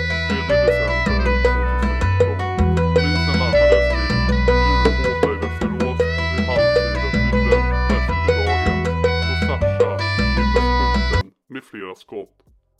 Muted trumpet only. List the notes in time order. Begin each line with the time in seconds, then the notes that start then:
Already playing: B4
0.50 D5
0.69 E5
0.89 E5
1.07 D5
1.19 C5
1.26 B4
1.57 B4
1.63 A4
2.99 F#5
3.55 E5
3.95 D5
4.32 B4
6.01 E5
6.58 D5
6.96 B4
7.33 B4
7.72 D5
8.11 E5
8.29 F#5
8.49 E5
9.05 F#5
10.01 D5
10.39 B4